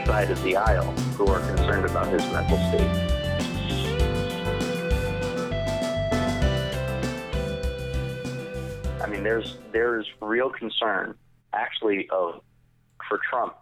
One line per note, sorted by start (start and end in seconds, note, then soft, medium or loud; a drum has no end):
0.00 1.53 E3 medium
0.00 1.27 G3 loud
0.00 1.27 C4 medium
0.00 1.53 C4 medium
0.00 1.27 E4 medium
0.00 1.55 A4 loud
0.00 1.53 B4 medium
0.00 1.59 B4 loud
0.00 1.59 C5 medium
0.05 0.41 C2 medium
0.05 0.21 B3 medium
0.05 0.20 E4 medium
0.05 0.20 G4 loud
0.05 0.20 B4 medium
0.05 kick medium
0.05 open hi-hat medium
0.21 0.34 B3 soft
0.21 0.35 E4 medium
0.21 0.35 G4 medium
0.21 0.36 B4 medium
0.21 closed hi-hat medium
0.36 0.55 B3 medium
0.36 0.50 E4 medium
0.36 0.50 G4 medium
0.36 0.50 D5 loud
0.36 closed hi-hat medium
0.51 muted clean electric guitar stroke soft
0.51 closed hi-hat soft
0.66 0.90 C2 medium
0.66 muted clean electric guitar stroke soft
0.66 kick medium
0.66 closed hi-hat medium
0.81 0.97 B3 medium
0.81 0.97 E4 medium
0.81 0.97 G4 medium
0.81 0.96 B4 medium
0.81 closed hi-hat soft
0.97 1.09 C3 loud
0.97 snare loud
1.11 muted clean electric guitar stroke soft
1.11 closed hi-hat medium
1.26 1.39 A2 medium
1.26 1.46 G3 medium
1.26 1.46 B3 medium
1.26 1.46 C4 medium
1.26 1.42 E4 medium
1.26 1.46 E4 medium
1.26 1.41 G4 medium
1.26 1.41 B4 medium
1.26 1.47 D5 medium
1.26 kick medium
1.26 open hi-hat medium
1.42 1.54 C2 medium
1.42 muted clean electric guitar stroke soft
1.42 snare soft
1.42 closed hi-hat soft
1.57 2.03 F1 loud
1.57 6.39 F3 medium
1.57 1.86 G3 loud
1.57 1.77 G3 medium
1.57 6.38 A3 medium
1.57 1.72 C4 loud
1.57 1.86 D4 medium
1.57 3.98 D4 medium
1.57 1.72 D4 medium
1.57 1.86 F4 loud
1.57 3.98 G4 medium
1.57 1.86 A4 loud
1.57 1.71 A4 loud
1.57 kick loud
1.57 closed hi-hat medium
1.72 muted clean electric guitar stroke soft
1.72 closed hi-hat medium
1.87 2.03 G3 medium
1.87 2.02 C4 medium
1.87 2.02 D4 medium
1.87 2.01 A4 medium
1.87 closed hi-hat medium
2.02 2.15 G1 medium
2.02 2.79 G3 medium
2.02 2.16 G3 medium
2.02 2.17 C4 medium
2.02 2.79 D4 medium
2.02 2.17 D4 medium
2.02 2.79 F4 medium
2.02 2.17 A4 medium
2.02 2.80 C5 medium
2.02 closed hi-hat soft
2.18 2.50 G5 loud
2.18 muted clean electric guitar stroke soft
2.18 snare loud
2.33 2.45 F1 loud
2.33 muted clean electric guitar stroke soft
2.33 closed hi-hat medium
2.48 2.72 F2 loud
2.48 2.63 G3 medium
2.48 2.63 C4 medium
2.48 2.62 D4 medium
2.48 2.62 A4 medium
2.48 2.77 E5 loud
2.48 kick medium
2.48 open hi-hat medium
2.63 2.77 G3 soft
2.63 2.77 C4 medium
2.63 2.78 D4 medium
2.63 2.78 A4 medium
2.63 snare soft
2.63 closed hi-hat medium
2.78 3.02 F2 loud
2.78 2.98 G3 medium
2.78 2.93 C4 medium
2.78 2.93 D4 loud
2.78 2.92 A4 loud
2.78 3.42 D5 loud
2.78 kick medium
2.78 closed hi-hat medium
2.93 muted clean electric guitar stroke soft
2.93 closed hi-hat medium
3.08 muted clean electric guitar stroke soft
3.08 kick medium
3.08 closed hi-hat medium
3.23 3.36 F1 medium
3.23 3.37 G3 soft
3.23 3.38 C4 soft
3.23 3.38 D4 medium
3.23 3.38 A4 medium
3.23 closed hi-hat soft
3.39 3.85 C5 medium
3.39 muted clean electric guitar stroke soft
3.39 snare loud
3.53 3.66 G1 medium
3.53 3.68 G3 medium
3.53 3.68 C4 medium
3.53 3.68 D4 medium
3.53 3.68 A4 medium
3.53 closed hi-hat soft
3.69 3.81 C2 medium
3.69 3.88 G3 medium
3.69 3.89 D4 medium
3.69 3.89 F4 medium
3.69 3.89 G4 medium
3.69 muted clean electric guitar stroke soft
3.69 snare soft
3.69 open hi-hat medium
3.84 3.97 D2 medium
3.84 5.78 B4 medium
3.84 muted clean electric guitar stroke soft
3.84 snare soft
3.84 closed hi-hat medium
3.99 4.23 G1 loud
3.99 4.19 F3 medium
3.99 4.28 G3 medium
3.99 4.28 B3 medium
3.99 4.14 B3 loud
3.99 6.40 B3 medium
3.99 4.14 D4 loud
3.99 4.28 F4 medium
3.99 6.40 G4 medium
3.99 4.29 A4 medium
3.99 4.14 B4 loud
3.99 kick loud
3.99 closed hi-hat medium
4.14 muted clean electric guitar stroke soft
4.14 snare soft
4.14 closed hi-hat soft
4.29 4.45 F3 medium
4.29 4.44 B3 medium
4.29 4.44 D4 medium
4.29 4.44 A4 medium
4.29 closed hi-hat medium
4.45 4.57 G1 medium
4.45 4.59 F3 soft
4.45 5.21 G3 medium
4.45 5.22 B3 medium
4.45 4.59 B3 medium
4.45 4.59 D4 medium
4.45 5.22 F4 medium
4.45 5.22 A4 medium
4.45 4.60 B4 medium
4.45 closed hi-hat soft
4.60 muted clean electric guitar stroke soft
4.60 snare loud
4.75 muted clean electric guitar stroke soft
4.75 closed hi-hat medium
4.90 5.26 G1 medium
4.90 5.05 F3 medium
4.90 5.05 B3 medium
4.90 5.05 D4 medium
4.90 5.04 A4 loud
4.90 kick medium
4.90 open hi-hat medium
5.06 5.19 F3 soft
5.06 5.20 B3 medium
5.06 5.20 D4 medium
5.06 5.21 A4 medium
5.06 closed hi-hat soft
5.21 5.40 F3 medium
5.21 5.36 B3 medium
5.21 5.35 D4 medium
5.21 5.36 B4 loud
5.21 snare medium
5.36 5.49 F3 medium
5.36 5.49 D4 medium
5.36 5.49 A4 medium
5.36 muted clean electric guitar stroke soft
5.36 snare medium
5.51 5.75 G1 medium
5.51 6.41 E5 loud
5.51 muted clean electric guitar stroke soft
5.66 5.82 F3 soft
5.66 5.82 B3 medium
5.66 5.82 D4 medium
5.66 5.81 A4 medium
5.66 snare medium
5.82 5.94 F3 medium
5.82 5.95 D4 medium
5.82 5.95 A4 medium
5.82 snare medium
5.96 6.08 G1 medium
5.96 muted clean electric guitar stroke soft
6.11 6.23 F1 medium
6.11 6.31 F3 loud
6.11 6.31 F3 medium
6.11 6.31 G3 medium
6.11 6.31 B3 medium
6.11 6.27 B3 medium
6.11 6.31 D4 medium
6.11 6.26 D4 medium
6.11 6.31 F4 medium
6.11 6.31 A4 loud
6.11 6.26 A4 medium
6.11 6.31 B4 loud
6.11 snare loud
6.27 6.39 G1 medium
6.27 muted clean electric guitar stroke soft
6.27 snare medium
6.42 6.66 C2 loud
6.42 11.23 E3 medium
6.42 11.23 G3 medium
6.42 6.61 G3 loud
6.42 6.61 G3 medium
6.42 6.67 G3 medium
6.42 6.57 B3 medium
6.42 8.82 C4 medium
6.42 6.61 C4 medium
6.42 6.66 E4 loud
6.42 6.56 E4 medium
6.42 6.62 E4 medium
6.42 11.23 G4 medium
6.42 6.56 G4 loud
6.42 6.66 B4 loud
6.42 6.62 B4 medium
6.42 6.73 D5 loud
6.42 kick loud
6.42 crash medium
6.57 muted clean electric guitar stroke soft
6.57 closed hi-hat medium
6.72 7.08 C2 medium
6.72 7.11 G3 medium
6.72 7.11 C4 medium
6.72 7.11 E4 medium
6.72 7.01 C5 medium
6.72 7.11 C5 medium
6.72 muted clean electric guitar stroke soft
6.72 closed hi-hat medium
6.87 7.03 G3 medium
6.87 7.00 A3 medium
6.87 7.03 B3 medium
6.87 7.03 E4 medium
6.87 7.00 F4 medium
6.87 7.03 G4 medium
6.87 7.00 A4 medium
6.87 closed hi-hat soft
7.02 7.27 E3 medium
7.02 7.27 C4 medium
7.02 7.27 G4 loud
7.02 7.33 A4 medium
7.02 snare loud
7.17 muted clean electric guitar stroke medium
7.17 closed hi-hat medium
7.33 7.57 D2 medium
7.33 7.52 G3 medium
7.33 8.09 G3 medium
7.33 7.48 B3 loud
7.33 8.10 C4 medium
7.33 7.47 E4 loud
7.33 8.10 E4 medium
7.33 7.47 G4 loud
7.33 10.62 B4 medium
7.33 8.10 B4 medium
7.33 kick medium
7.33 open hi-hat medium
7.48 muted clean electric guitar stroke soft
7.48 closed hi-hat medium
7.63 muted clean electric guitar stroke soft
7.63 kick medium
7.63 closed hi-hat medium
7.78 7.90 C2 medium
7.78 muted clean electric guitar stroke soft
7.78 closed hi-hat medium
7.93 8.17 C3 medium
7.93 8.12 G3 medium
7.93 8.08 B3 medium
7.93 8.08 E4 medium
7.93 8.07 G4 loud
7.93 kick medium
7.93 closed hi-hat medium
8.08 muted clean electric guitar stroke soft
8.08 closed hi-hat soft
8.24 8.36 C3 loud
8.24 muted clean electric guitar stroke soft
8.24 snare medium
8.39 8.53 G3 medium
8.39 8.54 B3 medium
8.39 8.54 E4 medium
8.39 8.54 G4 medium
8.39 closed hi-hat soft
8.54 8.66 C2 medium
8.54 8.69 G3 medium
8.54 8.70 B3 medium
8.54 8.69 E4 medium
8.54 8.69 G4 medium
8.54 open hi-hat medium
8.69 8.81 G1 medium
8.69 muted clean electric guitar stroke medium
8.69 snare soft
8.69 closed hi-hat soft
8.84 9.08 C2 loud
8.84 9.03 G3 medium
8.84 9.12 G3 medium
8.84 9.13 B3 medium
8.84 9.03 C4 medium
8.84 11.24 D4 medium
8.84 9.04 E4 medium
8.84 9.13 E4 medium
8.84 9.13 G4 loud
8.84 9.04 B4 loud
8.84 kick loud
8.84 closed hi-hat medium
8.99 snare soft
8.99 closed hi-hat medium
9.14 9.50 C2 loud
9.14 9.53 G3 medium
9.14 9.53 C4 medium
9.14 9.53 E4 medium
9.14 9.53 B4 loud
9.14 muted clean electric guitar stroke soft
9.14 closed hi-hat medium
9.30 9.44 G3 medium
9.30 9.44 B3 medium
9.30 9.44 E4 medium
9.30 9.45 G4 medium
9.30 closed hi-hat soft
9.45 snare loud
9.60 9.74 G3 medium
9.60 9.74 B3 medium
9.60 9.75 E4 medium
9.60 9.75 G4 medium
9.60 closed hi-hat medium
9.75 9.99 D2 medium
9.75 10.52 G3 medium
9.75 9.90 G3 medium
9.75 9.90 B3 medium
9.75 10.52 C4 medium
9.75 10.52 E4 medium
9.75 9.89 E4 medium
9.75 10.52 G4 loud
9.75 9.89 G4 medium
9.75 kick medium
9.75 open hi-hat medium
9.90 muted clean electric guitar stroke soft
9.90 snare soft
9.90 closed hi-hat soft
10.05 muted clean electric guitar stroke soft
10.05 snare medium
10.21 10.32 C2 medium
10.21 muted clean electric guitar stroke soft
10.21 snare medium
10.35 10.60 C3 medium
10.35 10.51 G3 medium
10.35 10.50 B3 loud
10.35 10.50 E4 loud
10.35 10.50 G4 medium
10.51 10.64 G3 medium
10.51 10.65 B3 medium
10.51 10.65 E4 medium
10.51 10.66 A4 medium
10.51 high tom medium
10.66 muted clean electric guitar stroke soft
10.66 mid tom medium
10.81 10.93 C2 medium
10.81 muted clean electric guitar stroke soft
10.96 11.08 F1 medium
10.96 11.11 G3 medium
10.96 11.11 B3 medium
10.96 11.10 E4 medium
10.96 11.10 G4 medium
10.96 floor tom medium
11.11 11.23 G1 medium
11.11 11.27 G3 medium
11.11 11.27 B3 medium
11.11 11.27 E4 medium
11.11 11.26 G4 medium
11.11 floor tom medium